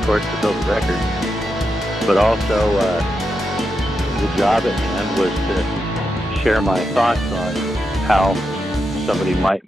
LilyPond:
<<
  \new Staff \with { instrumentName = "Lead electric guitar" } { \time 4/4 \key d \lydian \tempo 4 = 152 <e' e''>4 <gis' gis''>4 <fis' fis''>4 <e' e''>8 <e' e''>8~ | <e' e''>2~ <e' e''>8 r4 <gis' gis''>8 | <fis' fis''>4 <a' a''>4 <a' a''>8 <gis' gis''>8 <fis' fis''>8 <cis' cis''>8~ | <cis' cis''>2~ <cis' cis''>8 r4. |
r8 a''8 e''8 dis''8 d''8 c''8 a'8 e'8 | dis'8 d'8 d'2. | }
  \new Staff \with { instrumentName = "Overdriven electric guitar" } { \time 4/4 \key d \lydian <a cis' e' a' cis''>8 <a cis' e' a' cis''>8 <a cis' e' a' cis''>8 <a cis' e' a' cis''>8 <a cis' e' a' cis''>8 <a cis' e' a' cis''>8 <a cis' e' a' cis''>8 <a cis' e' a' cis''>8 | <a cis' e' a' cis''>8 <a cis' e' a' cis''>8 <a cis' e' a' cis''>8 <a cis' e' a' cis''>8 <a cis' e' a' cis''>8 <a cis' e' a' cis''>8 <a cis' e' a' cis''>8 <fis cis' fis' a' cis''>8 | <fis cis' fis' a' cis''>8 <fis cis' fis' a' cis''>8 <fis cis' fis' a' cis''>8 <fis cis' fis' a' cis''>8 <fis cis' fis' a' cis''>8 <fis cis' fis' a' cis''>8 <fis cis' fis' a' cis''>8 <fis cis' fis' a' cis''>8 | <a cis' e' a' cis''>8 <a cis' e' a' cis''>8 <a cis' e' a' cis''>8 <a cis' e' a' cis''>8 <a cis' e' a' cis''>8 <a cis' e' a' cis''>8 <a cis' e' a' cis''>8 <a cis' e' a' cis''>8 |
<d a d'>8 <d a>8 <d a>8 <d a d'>8 <d a>8 <d a>8 <d a>8 <d a d'>8 | <d a>8 <d a>8 <d a>8 <d a d'>8 <d a>8 <d a>8 <d a>8 <d a d'>8 | }
  \new Staff \with { instrumentName = "Distorted electric guitar" } { \clef bass \time 4/4 \key d \lydian <a, e a>2~ <a, e a>8 <a, e a>8 <a, e a>4 | <a, e a>2~ <a, e a>8 <a, e a>8 <a, e a>8 <fis, cis fis>8~ | <fis, cis fis>2 <fis, cis fis>8 <fis, cis fis>4 r8 | <a, e a>2~ <a, e a>8 <a, e a>8 <a, e a>4 |
<d a d'>2~ <d a d'>8 <d a d'>8 <d a d'>4 | <d a d'>2~ <d a d'>8 <d a d'>8 <d a d'>4 | }
  \new Staff \with { instrumentName = "Overdriven electric guitar" } { \clef bass \time 4/4 \key d \lydian <a, e a>8 <a, e a>8 <a, e a>8 <a, e a>8 <a, e a>8 <a, e a>8 <a, e a>8 <a, e a>8 | <a, e a>8 <a, e a>8 <a, e a>8 <a, e a>8 <a, e a>8 <a, e a>8 <a, e a>8 <fis, cis fis>8 | <fis, cis fis>8 <fis, cis fis>8 <fis, cis fis>8 <fis, cis fis>8 <fis, cis fis>8 <fis, cis fis>8 <fis, cis fis>8 <fis, cis fis>8 | <a, e a>8 <a, e a>8 <a, e a>8 <a, e a>8 <a, e a>8 <a, e a>8 <a, e a>8 <a, e a>8 |
<d a d'>8 <d a>8 <d a>8 <d a d'>8 <d a>8 <d a>8 <d a>8 <d a d'>8 | <d a>8 <d a>8 <d a>8 <d a d'>8 <d a>8 <d a>8 <d a>8 <d a d'>8 | }
  \new Staff \with { instrumentName = "Picked electric bass" } { \clef bass \time 4/4 \key d \lydian a,,8 a,,8 a,,8 a,,8 a,,8 fis,8 a,,8 fis,,8 | a,,8 a,,8 a,,8 a,,8 a,,8 a,,8 f,,8 fis,,8 | fis,,8 fis,,8 fis,,8 fis,,8 fis,,8 e,8 fis,,8 b,,8 | a,,8 a,,8 a,,8 a,,8 a,,8 a,,8 d,8 a,,8 |
d,8 d,8 d,8 fis,8 d,8 d,8 d,4 | d,8 d,8 d,8 fis,8 d,8 d,8 d,4 | }
  \new DrumStaff \with { instrumentName = "Drums" } \drummode { \time 4/4 <cymc bd>8 cymc8 <cymc sn>8 <cymc bd>8 <cymc bd>8 <cymc bd>8 <cymc sn>8 cymc8 | <cymc bd>8 cymc8 <cymc sn>8 <cymc bd>8 <cymc bd>8 <cymc bd>8 <cymc sn>8 <cymc bd>8 | cymc8 cymc8 <cymc sn>8 <cymc bd>8 <cymc bd>8 <cymc bd>8 <cymc sn>8 cymc8 | <cymc bd>8 cymc8 <cymc sn>8 <cymc bd>8 <bd sn>8 tommh8 toml8 tomfh8 |
<hho bd>8 bd16 bd16 <hho sn>4 <hho bd>4 <hho sn>8 bd8 | <hho bd>8 bd16 bd16 <hho sn>4 <hho bd>4 <hho sn>8 bd8 | }
>>